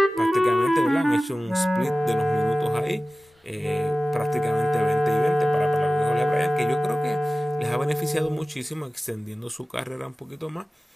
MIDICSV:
0, 0, Header, 1, 2, 480
1, 0, Start_track
1, 0, Key_signature, 2, "major"
1, 0, Tempo, 500000
1, 10020, End_track
2, 0, Start_track
2, 0, Title_t, "Clarinet"
2, 0, Program_c, 0, 71
2, 153, Note_on_c, 0, 64, 61
2, 300, Note_off_c, 0, 64, 0
2, 305, Note_on_c, 0, 66, 60
2, 640, Note_on_c, 0, 64, 58
2, 655, Note_off_c, 0, 66, 0
2, 833, Note_on_c, 0, 61, 54
2, 847, Note_off_c, 0, 64, 0
2, 987, Note_off_c, 0, 61, 0
2, 993, Note_on_c, 0, 62, 57
2, 1146, Note_off_c, 0, 62, 0
2, 1377, Note_on_c, 0, 54, 51
2, 1767, Note_on_c, 0, 50, 54
2, 1782, Note_off_c, 0, 54, 0
2, 2978, Note_off_c, 0, 50, 0
2, 3402, Note_on_c, 0, 50, 58
2, 8162, Note_off_c, 0, 50, 0
2, 10020, End_track
0, 0, End_of_file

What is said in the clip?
prácticamente han hecho un split de los minutos ahí. Eh, prácticamente 20 y 20 para Pelacoco y Jorge Brian, que yo creo que les ha beneficiado muchísimo extendiendo su carrera un poquito más.